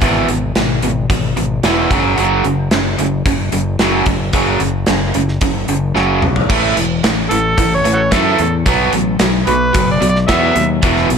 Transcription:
0.01 fingered electric bass G#1, overdriven electric guitar E2 B2 E3, kick, closed hi-hat
0.28 fingered electric bass G#1, overdriven electric guitar E2 B2, closed hi-hat
0.55 fingered electric bass G#1, overdriven electric guitar E2 B2, snare, closed hi-hat
0.82 fingered electric bass G#1, overdriven electric guitar E2 B2, closed hi-hat
1.10 fingered electric bass G#1, overdriven electric guitar E2 B2, kick, closed hi-hat
1.37 fingered electric bass G#1, overdriven electric guitar E2 B2, closed hi-hat
1.63 fingered electric bass E1, overdriven electric guitar E2 B2 E3, snare, closed hi-hat
1.90 fingered electric bass F#1, overdriven electric guitar F#2 C#3 F#3, kick, closed hi-hat
2.17 fingered electric bass F#1, overdriven electric guitar F#2 C#3 F#3, closed hi-hat
2.44 fingered electric bass F#1, overdriven electric guitar F#2 C#3, closed hi-hat
2.71 fingered electric bass F#1, overdriven electric guitar F#2 C#3, snare, closed hi-hat
2.98 fingered electric bass F#1, overdriven electric guitar F#2 C#3, closed hi-hat
3.26 fingered electric bass F#1, overdriven electric guitar F#2 C#3, kick, closed hi-hat
3.52 fingered electric bass F#1, overdriven electric guitar F#2 C#3, closed hi-hat
3.79 fingered electric bass F#1, overdriven electric guitar F#2 C#3 F#3, snare, closed hi-hat
4.06 fingered electric bass F#1, overdriven electric guitar F#2 C#3, kick, closed hi-hat
4.33 fingered electric bass F#1, overdriven electric guitar F#2 C#3 F#3, kick, closed hi-hat
4.60 fingered electric bass F#1, overdriven electric guitar F#2 C#3, closed hi-hat
4.86 fingered electric bass F#1, overdriven electric guitar F#2 C#3, snare, closed hi-hat
5.14 fingered electric bass F#1, overdriven electric guitar F#2 C#3, closed hi-hat
5.28 snare
5.41 fingered electric bass F#1, overdriven electric guitar F#2 C#3, kick, closed hi-hat
5.68 fingered electric bass F#1, overdriven electric guitar F#2 C#3, closed hi-hat
5.95 fingered electric bass F#1, overdriven electric guitar F#2 C#3 F#3, snare
6.22 fingered electric bass B1, overdriven electric guitar F#2 C#3, mid tom
6.36 floor tom
6.50 fingered electric bass A1, overdriven electric guitar A2 E3 A3, kick, crash
6.77 fingered electric bass E1, overdriven electric guitar A2 E3, closed hi-hat
7.04 fingered electric bass A1, overdriven electric guitar A2 E3, snare, closed hi-hat
7.29 fingered electric bass A1, overdriven electric guitar A2 E3, harmonica A4, closed hi-hat
7.57 fingered electric bass A1, overdriven electric guitar A2 E3, kick, closed hi-hat
7.74 harmonica C#5
7.85 fingered electric bass A1, overdriven electric guitar A2 E3, closed hi-hat
7.93 harmonica F#4 A4 C#5
8.11 fingered electric bass F#2, overdriven electric guitar A2 E3 A3, harmonica A4, kick, snare, closed hi-hat
8.39 fingered electric bass E2, overdriven electric guitar A2 E3, closed hi-hat
8.66 fingered electric bass B1, overdriven electric guitar B2 F#3 B3, kick, closed hi-hat
8.93 fingered electric bass A1, overdriven electric guitar B2 F#3, closed hi-hat
9.19 fingered electric bass B1, overdriven electric guitar B2 F#3, snare, closed hi-hat
9.47 fingered electric bass B1, overdriven electric guitar B2 F#3, harmonica B4, closed hi-hat
9.74 fingered electric bass F#1, overdriven electric guitar B2 F#3, kick, closed hi-hat
9.91 harmonica D5
10.01 fingered electric bass B1, overdriven electric guitar B2 F#3, closed hi-hat
10.09 harmonica D5
10.15 snare
10.28 fingered electric bass E2, overdriven electric guitar B2 F#3 B3, harmonica E5, kick, snare, closed hi-hat
10.55 fingered electric bass D#2, overdriven electric guitar B2 F#3, closed hi-hat
10.82 fingered electric bass E1, overdriven electric guitar E2 B2 E3, kick, closed hi-hat
10.96 snare
11.09 fingered electric bass B1, overdriven electric guitar E2 B2, closed hi-hat

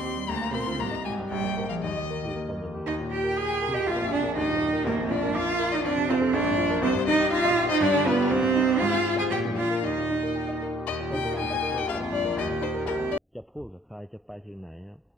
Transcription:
Already playing: grand piano D#2 D#5, cello C4, violin C6
0.04 grand piano G4
0.17 grand piano G3
0.29 grand piano D2, cello A#3, violin A#5
0.41 grand piano F5
0.54 cello C4, grand piano A#4, violin C6
0.67 grand piano F4
0.80 grand piano C2, cello A#3, violin A#5
0.92 grand piano D#5
1.04 cello G#3, grand piano G4, violin G#5
1.18 grand piano G3
1.29 grand piano A#1, cello G3, violin G5
1.43 grand piano D5
1.57 grand piano A#4
1.69 cello F3, grand piano G#4, violin F5
1.82 grand piano D#2, cello D#3, violin D#5
1.97 grand piano D#5
2.10 grand piano A#4
2.23 grand piano G4
2.36 grand piano A#3
2.49 grand piano D#5
2.61 grand piano A#3
2.75 grand piano G4
2.86 grand piano D#2, cello D#4, violin D#5
3.00 grand piano A#2
3.11 cello G4, grand piano G4, violin G5
3.24 grand piano A#4
3.36 cello G#4, violin G#5, grand piano D#6
3.49 grand piano G5
3.62 grand piano A#4
3.74 cello G4, grand piano D#5, violin G5
3.86 grand piano A#1, cello F4, violin F5
3.99 grand piano F2
4.11 cello D4, grand piano G#4, violin D5
4.23 grand piano A#4
4.36 grand piano D#2, cello D#4, violin D#5
4.48 grand piano A#2
4.62 grand piano G4
4.73 grand piano A#4
4.86 grand piano A#1, cello A#3, violin A#4
4.98 grand piano F2
5.10 cello D4, grand piano F4, violin D5
5.23 grand piano A#4
5.35 cello F4, violin F5, grand piano D6
5.47 grand piano F5
5.59 grand piano A#4
5.72 cello D#4, grand piano D5, violin D#5
5.84 grand piano F2, cello D4, violin D5
5.97 grand piano C3
6.09 cello C4, grand piano F4, violin C5
6.21 grand piano A4
6.33 grand piano A#1, cello D4, violin D5
6.45 grand piano F2
6.58 grand piano F4
6.70 grand piano A#4
6.82 grand piano C2, cello C4, violin C5
6.95 grand piano G2
7.07 grand piano D#4, cello D#4, violin D#5
7.20 grand piano G4
7.31 cello F4, violin F5, grand piano C6
7.45 grand piano D#5
7.57 grand piano G4
7.69 cello D#4, grand piano C5, violin D#5
7.81 grand piano G2, cello D4, violin D5
7.94 grand piano D3
8.06 cello B3, grand piano F4, violin B4
8.19 grand piano G4
8.31 grand piano C2, cello C4, violin C5
8.43 grand piano G2
8.56 grand piano D#4
8.68 grand piano G4
8.79 grand piano G#2, cello F4, violin F5
8.94 grand piano G#3
9.06 grand piano F4
9.18 cello G#4, grand piano C5, violin G#5
9.30 grand piano A#2, cello G4, violin G5
9.45 grand piano F3
9.57 grand piano D4, cello F4, violin F5
9.70 grand piano A#4
9.83 grand piano D#2, cello D#4, violin D#5
9.97 grand piano A#2
10.10 grand piano D#4
10.23 grand piano A#4
10.36 grand piano G5
10.49 grand piano D#5
10.62 grand piano A#4
10.75 grand piano G4
10.87 grand piano D#2, cello G4, violin D#5
11.00 grand piano A#2
11.12 grand piano D#4, violin G5
11.25 grand piano A#4
11.38 cello D#4, grand piano G5, violin G#5
11.50 grand piano D#5
11.63 grand piano A#4
11.75 grand piano G4, violin G5
11.87 grand piano A#1, cello F4, violin F5
11.99 grand piano F2
12.12 grand piano D4, violin D5
12.25 grand piano A#4
12.36 grand piano D#2, cello G4, violin D#5
12.49 grand piano A#2
12.61 grand piano D#4, violin C5
12.74 grand piano A#4
12.85 grand piano A#1, cello G4, violin A#4
12.98 grand piano F2
13.11 grand piano D4, violin D5

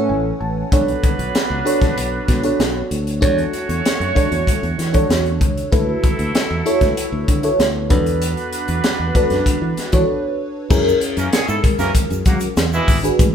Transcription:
Already playing: fingered electric bass A2, horn section E3 A3 C#4 A4, fm electric piano C#4 E4 A4 C#5 F#5 G#5
0.09 fingered electric bass A1, fm electric piano G#5
0.40 fingered electric bass A1, fm electric piano A5
0.72 fingered electric bass B1, horn section F#3 B3 D4 B4, fm electric piano D4 F#4 A4 C#5, kick, closed hi-hat
0.88 closed hi-hat
1.03 kick, closed hi-hat
1.19 fingered electric bass B1, closed hi-hat
1.35 snare, closed hi-hat
1.50 fingered electric bass C#2
1.65 fm electric piano D4 F#4 A4 C#5, closed hi-hat
1.81 fingered electric bass B1, kick, snare, closed hi-hat
1.97 fingered electric bass B1, closed hi-hat
2.28 fingered electric bass B2, kick, snare, closed hi-hat
2.43 fm electric piano D4 F#4 A4 C#5, closed hi-hat
2.59 fingered electric bass B1, snare, closed hi-hat
2.91 fingered electric bass D2, closed hi-hat
3.07 closed hi-hat
3.21 fingered electric bass E2, horn section A3 C#4 F#4 C#5, fm electric piano D4 F#4 A4 C#5, kick, closed hi-hat
3.38 closed hi-hat
3.53 closed hi-hat
3.69 fingered electric bass E2, closed hi-hat
3.85 snare, closed hi-hat
4.00 fingered electric bass F#2, closed hi-hat
4.15 fm electric piano D4 F#4 A4 C#5, kick, closed hi-hat
4.32 fingered electric bass E2, closed hi-hat
4.47 kick, closed hi-hat
4.63 fingered electric bass E2, closed hi-hat
4.79 fingered electric bass E3, snare, closed hi-hat
4.93 fm electric piano D4 F#4 A4 C#5, kick, closed hi-hat
5.09 fingered electric bass E2, snare, closed hi-hat
5.26 closed hi-hat
5.41 fingered electric bass C#2, kick, closed hi-hat
5.57 closed hi-hat
5.72 fingered electric bass D2, horn section F#3 A3 E4 A4, fm electric piano E4 F#4 A4 B4, kick, closed hi-hat
6.04 kick, closed hi-hat
6.19 fingered electric bass D2, closed hi-hat
6.35 snare, closed hi-hat
6.51 fingered electric bass E2
6.66 fm electric piano E4 F#4 A4 C#5, closed hi-hat
6.81 fingered electric bass D2, kick, snare, closed hi-hat
6.97 closed hi-hat
7.12 fingered electric bass D2
7.28 fingered electric bass D3, kick, closed hi-hat
7.43 fm electric piano E4 F#4 A4 C#5, closed hi-hat
7.59 fingered electric bass D2, snare, closed hi-hat
7.90 fingered electric bass E2, horn section F#3 B3 D4 B4, fm electric piano D4 F#4 A4 B4, kick, closed hi-hat
8.06 closed hi-hat
8.22 closed hi-hat
8.37 closed hi-hat
8.53 closed hi-hat
8.68 fingered electric bass E2, closed hi-hat
8.84 snare, closed hi-hat
9.00 fingered electric bass E2
9.15 fm electric piano D4 F#4 A4 B4, kick, closed hi-hat
9.30 fingered electric bass F#2, snare, closed hi-hat
9.46 kick, closed hi-hat
9.62 fingered electric bass E3
9.77 snare, closed hi-hat
9.92 fingered electric bass E3, fm electric piano D4 F#4 A4 C#5, kick, closed hi-hat
10.70 fingered electric bass F#2, fm electric piano C#4 E4 G#4 A#4, kick, crash, shaker
10.89 shaker
11.01 closed hi-hat
11.17 fingered electric bass F#2, horn section E3 A#3 C#4 A#4, closed hi-hat, shaker
11.32 horn section A#3 C#4 G#4 C#5, snare, closed hi-hat, shaker
11.48 fingered electric bass G#2, horn section A3 E4 A4, shaker
11.64 kick, closed hi-hat
11.79 fingered electric bass F#2, horn section E3 A#3 C#4 A#4, snare, closed hi-hat, shaker
11.95 kick, closed hi-hat, shaker
12.10 fingered electric bass F#2, closed hi-hat, shaker
12.26 horn section C#3 F#3 A#3 F#4, fingered electric bass F#3, kick, closed hi-hat, shaker
12.40 closed hi-hat, shaker
12.57 fingered electric bass E2, snare, closed hi-hat, shaker
12.73 horn section B2 E3 G#3 E4, shaker
12.88 fingered electric bass G#1, kick, open hi-hat, shaker
13.03 fm electric piano D4 F#4 G#4 B4, closed hi-hat, shaker
13.19 fingered electric bass A1, kick, closed hi-hat, shaker

